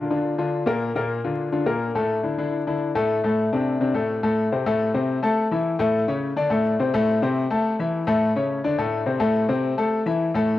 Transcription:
0.10 D3 D4 F4
0.38 D3 D4 F4
0.66 A#2 A#3 A#4
0.95 A#2 A#3 A#4
1.24 D3 D4 F4
1.52 D3 D4 F4
1.66 A#2 A#3 A#4
1.95 A2 A3 A4
2.23 D3 D4 E4
2.38 D3 D4 E4
2.67 D3 D4 E4
2.95 A2 A3 A4
3.23 A2 A3 A4
3.52 C3 C4 D4
3.80 C3 C4 D4
3.94 A2 A3 A4
4.23 A2 A3 A4
4.52 C3 C4 C5
4.66 A2 A3 A4
4.94 C3 C4 C5
5.22 A3 A4 A5
5.51 E3 E4 E5
5.79 A2 A3 A4
6.08 C#3 C#4 C#5
6.36 D3 D4 D5
6.50 A2 A3 A4
6.79 C3 C4 C5
6.94 A2 A3 A4
7.22 C3 C4 C5
7.50 A3 A4 A5
7.79 E3 E4 E5
8.07 A2 A3 A4
8.36 C#3 C#4 C#5
8.64 D3 D4 D5
8.78 A2 A3 A4
9.06 C3 C4 C5
9.20 A2 A3 A4
9.49 C3 C4 C5
9.78 A3 A4 A5
10.06 E3 E4 E5
10.34 A2 A3 A4

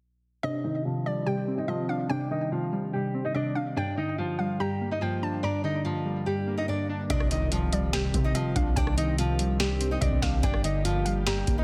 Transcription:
0.43 C3 D4 D5 D#5
0.64 D#3 D#4 D#5
0.85 C3 F3 F4
1.06 G3 D5
1.26 C3 G3 G4 G5
1.48 C4
1.57 D#4 D#5
1.68 C3 F3 F4 D#5
1.89 D4 F5
2.10 C3 D4 D5 G5
2.31 D#3 D#4 D#5
2.52 C3 F3 F4
2.72 G3
2.93 C3 G3 G4
3.14 C4
3.25 D#4 D#5
3.35 C3 D4 D5 D#5
3.55 D4 F5
3.76 G2 D4 D5 G5
3.97 D3 D#4 D#5
4.18 G2 F3 F4
4.39 G3 F5
4.60 G2 G3 G4 A#5
4.81 A#3
4.91 D#4 D#5
5.01 G2 F3 F4 G5
5.22 D4 A5
5.43 G2 D4 D5 A#5
5.64 D3 D#4 D#5
5.85 G2 F3 F4
6.05 G3
6.26 G2 G3 G4
6.47 A#3
6.58 D#4 D#5
6.68 G2 D4 D5
6.89 D4
7.10 C2 C3 D#3 C4 D4 G4 D5 D#5, kick, closed hi-hat, impact
7.20 cross-stick
7.31 D#3 D#4 D#5, closed hi-hat
7.52 C3 F3 F4, closed hi-hat
7.73 G3 D5, closed hi-hat
7.93 C3 G3 G4 G5, snare, closed hi-hat
8.14 C3 C4, kick, closed hi-hat
8.24 D#4 D#5
8.35 C3 F3 F4 D#5, closed hi-hat
8.56 C2 D4 F5, kick, closed hi-hat
8.76 C2 C3 D4 D5 G5, kick, closed hi-hat
8.87 cross-stick
8.97 D#3 D#4 D#5, closed hi-hat
9.18 C3 F3 F4, closed hi-hat
9.39 G3, closed hi-hat
9.60 C3 G3 G4, snare, closed hi-hat
9.81 C4, closed hi-hat
9.91 D#4 D#5
10.01 C2 C3 D4 D5 D#5, kick, closed hi-hat
10.12 C2, kick
10.22 C2 D4 F5, kick, snare, closed hi-hat
10.43 G1 G2 D3 G3 A#3 D4 D5 G5, kick, closed hi-hat
10.54 cross-stick
10.64 D3 D#4 D#5, closed hi-hat
10.85 G2 F3 F4, closed hi-hat
11.05 G3 F5, closed hi-hat
11.26 G2 G3 G4 A#5, snare, closed hi-hat
11.47 G1 A#3, kick, closed hi-hat
11.58 D#4 D#5

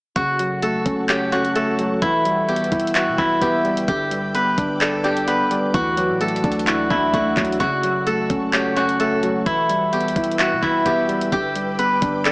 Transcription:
0.16 F#1 C#3 F#4 A4 F#5 C#6, kick, closed hi-hat
0.39 F#3, closed hi-hat
0.62 A3 A4, closed hi-hat
0.86 F#1 C#4, kick, closed hi-hat
1.09 G4 C#5, clap, closed hi-hat
1.32 C#4 F#4, closed hi-hat
1.45 closed hi-hat
1.55 A3 A4, closed hi-hat
1.79 F#3, closed hi-hat
2.02 E1 E3 E4 B4 G5 E6, kick, closed hi-hat
2.25 G3, closed hi-hat
2.48 B3 G4, closed hi-hat
2.56 closed hi-hat
2.64 closed hi-hat
2.72 E1 E4, kick, closed hi-hat
2.80 closed hi-hat
2.87 closed hi-hat
2.95 F#4 E5, clap, closed hi-hat
3.07 B2
3.18 E1 E4, kick
3.41 E1 B3 G4, kick, closed hi-hat
3.64 G3, closed hi-hat
3.77 closed hi-hat
3.88 G1 D3 G4 B4 D6, kick, closed hi-hat
4.11 G3, closed hi-hat
4.35 B3 B4, closed hi-hat
4.58 G1 D4, kick, closed hi-hat
4.81 A4 D5, clap, closed hi-hat
5.04 D4 G4, closed hi-hat
5.17 closed hi-hat
5.27 B3 B4, closed hi-hat
5.40 F#1
5.50 G3, closed hi-hat
5.74 D2 E3 F#4 D5 F#5 E6, kick, closed hi-hat
5.97 F#3, closed hi-hat
6.10 A2
6.20 A3 A4, closed hi-hat
6.28 closed hi-hat
6.36 closed hi-hat
6.44 D2 D4, kick, closed hi-hat
6.52 closed hi-hat
6.59 closed hi-hat
6.67 E4 F#4, clap, closed hi-hat
6.90 D2 D4 E4, kick
7.14 D2 A3 F#4, kick, closed hi-hat
7.36 D2 F#3, kick, clap, closed hi-hat
7.45 closed hi-hat
7.52 closed hi-hat
7.60 F#1 C#3 F#4 A4 C#6, kick, closed hi-hat
7.83 F#3, closed hi-hat
8.07 A3 A4, closed hi-hat
8.30 F#1 C#4, kick, closed hi-hat
8.53 G4 C#5, clap, closed hi-hat
8.77 C#4 F#4, closed hi-hat
8.89 closed hi-hat
9.00 A3 A4, closed hi-hat
9.23 F#3, closed hi-hat
9.46 E1 E3 E4 B4 G5 E6, kick, closed hi-hat
9.69 G3, closed hi-hat
9.93 B3 G4, closed hi-hat
10.01 closed hi-hat
10.08 closed hi-hat
10.16 E1 E4, kick, closed hi-hat
10.24 closed hi-hat
10.32 closed hi-hat
10.39 F#4 E5, clap, closed hi-hat
10.52 B2
10.62 E1 E4, kick
10.86 E1 B3 G4, kick, closed hi-hat
11.08 G3, closed hi-hat
11.21 closed hi-hat
11.32 G1 D3 G4 B4 D6, kick, closed hi-hat
11.55 G3, closed hi-hat
11.79 B3 B4, closed hi-hat
12.02 G1 D4, kick, closed hi-hat
12.25 A4 D5, clap, closed hi-hat

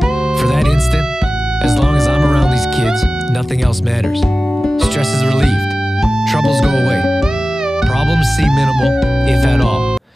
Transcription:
0.01 D2 F#4 C5, kick
0.61 B1 D2 E5, kick
1.02 muted upright bass stroke
1.22 A1 D2 F#5, kick
1.64 D4
1.78 C#5
1.82 C2 D2 F#4 D5, kick
2.24 D4
2.42 D2 F#4 F#5, kick
2.83 F#5, muted upright bass stroke
3.02 D2 E2, kick
3.62 D2 F#2, kick
4.04 D4
4.22 D2 G2 F#4, kick
4.63 D4, muted upright bass stroke
4.81 A2 G4 B4 C#5 E5, kick
5.42 G2 A2 G5, kick
6.02 A2 A5, kick
6.44 C#4
6.63 F#2 A2 G4 G5, kick
7.03 C#4
7.21 E2 A2 G4 E5, kick
7.65 D5
7.82 A1 A2 G5, kick
8.42 C#2 A2 A5, kick
8.82 C#4 G5
8.98 B2 F#5
9.02 B1 G5, kick
9.42 C#3
9.62 A1 D2 F#4 C5, kick

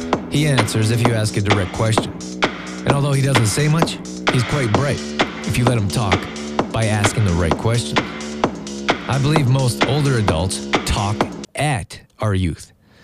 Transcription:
Already playing: E2
0.01 closed hi-hat
0.13 kick, closed hi-hat
0.36 open hi-hat
0.47 closed hi-hat
0.59 kick, clap, closed hi-hat
0.82 open hi-hat
0.94 closed hi-hat
1.05 B1, kick, closed hi-hat
1.28 open hi-hat
1.40 closed hi-hat
1.51 kick, clap, closed hi-hat
1.74 open hi-hat
1.86 closed hi-hat
1.98 kick, closed hi-hat
2.21 open hi-hat
2.32 closed hi-hat
2.43 kick, clap, closed hi-hat
2.67 open hi-hat
2.78 closed hi-hat
2.90 kick, closed hi-hat
3.13 open hi-hat
3.24 closed hi-hat
3.36 kick, clap, closed hi-hat
3.47 closed hi-hat
3.59 open hi-hat
3.71 closed hi-hat
3.82 kick, closed hi-hat
4.05 open hi-hat
4.17 closed hi-hat
4.28 kick, clap, closed hi-hat
4.40 closed hi-hat
4.51 open hi-hat
4.63 closed hi-hat
4.74 D2, kick, closed hi-hat, ride, crash
4.86 closed hi-hat
4.98 open hi-hat, ride
5.09 closed hi-hat
5.20 kick, clap, closed hi-hat
5.44 open hi-hat, ride
5.55 closed hi-hat
5.67 kick, closed hi-hat, ride
5.78 closed hi-hat
5.90 open hi-hat, ride
6.01 closed hi-hat
6.13 kick, clap, closed hi-hat
6.36 open hi-hat, ride
6.47 closed hi-hat
6.59 kick, closed hi-hat, ride
6.71 closed hi-hat
6.82 open hi-hat, ride
6.94 closed hi-hat
7.05 kick, clap, closed hi-hat, ride
7.28 open hi-hat, ride
7.40 closed hi-hat
7.51 kick, closed hi-hat, ride
7.63 closed hi-hat
7.74 open hi-hat, ride
7.86 closed hi-hat
7.97 kick, clap, closed hi-hat, ride
8.21 open hi-hat, ride
8.32 closed hi-hat
8.44 C#2, kick, closed hi-hat, ride
8.55 closed hi-hat
8.67 open hi-hat, ride
8.78 closed hi-hat
8.90 kick, clap, closed hi-hat
9.13 open hi-hat, ride
9.24 closed hi-hat
9.36 kick, closed hi-hat, ride
9.47 closed hi-hat
9.59 open hi-hat, ride
9.71 closed hi-hat
9.82 kick, clap, closed hi-hat
10.05 open hi-hat, ride
10.17 closed hi-hat
10.28 kick, closed hi-hat, ride
10.40 closed hi-hat
10.51 open hi-hat, ride
10.63 closed hi-hat
10.74 kick, clap, closed hi-hat, ride
10.97 open hi-hat, ride
11.09 closed hi-hat
11.21 kick, closed hi-hat, ride
11.32 closed hi-hat

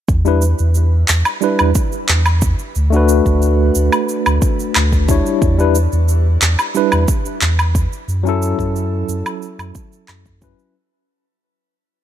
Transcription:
0.08 E2, kick, cabasa
0.25 G3 D4 E4 B4, cabasa
0.42 cabasa
0.59 E2, cabasa
0.75 cabasa
1.08 E2, clap, cabasa
1.25 cabasa, low woodblock
1.41 G3 D4 E4 B4, cabasa
1.59 E2, cabasa, low woodblock
1.75 kick, cabasa
1.92 cabasa
2.09 E2, clap, cabasa
2.26 cabasa, low woodblock
2.42 kick, cabasa
2.59 cabasa
2.75 D2, cabasa
2.90 A3 D4 F#4, cabasa
2.96 B4
3.09 cabasa
3.26 D2, kick, cabasa
3.42 cabasa
3.75 D2, cabasa
3.92 cabasa, low woodblock
4.09 cabasa
4.26 D2, cabasa, low woodblock
4.42 kick, cabasa
4.60 cabasa
4.75 D2, clap, cabasa, low woodblock
4.92 kick, cabasa
5.08 G3 D4 E4 C#5, kick, cabasa
5.26 cabasa
5.42 E2, kick, cabasa
5.58 G3 D4 E4 B4, cabasa
5.75 cabasa
5.92 E2, cabasa
6.08 cabasa
6.42 E2, clap, cabasa
6.59 cabasa, low woodblock
6.74 G3 D4 E4 B4, cabasa
6.92 E2, cabasa, low woodblock
7.08 kick, cabasa
7.25 cabasa
7.41 E2, clap, cabasa
7.59 cabasa, low woodblock
7.75 kick, cabasa
7.93 cabasa
8.08 F#2, cabasa
8.23 F#3 C#4 E4, cabasa
8.29 A4
8.42 cabasa
8.59 F#2, kick, cabasa
8.76 cabasa
9.08 F#2, cabasa
9.26 cabasa, low woodblock
9.42 cabasa
9.59 F#2, cabasa, low woodblock
9.75 kick, cabasa
9.92 cabasa
10.08 F#2, clap, cabasa, low woodblock
10.26 kick, cabasa
10.41 F#3 C#4 E4 B4, kick, cabasa
10.59 cabasa

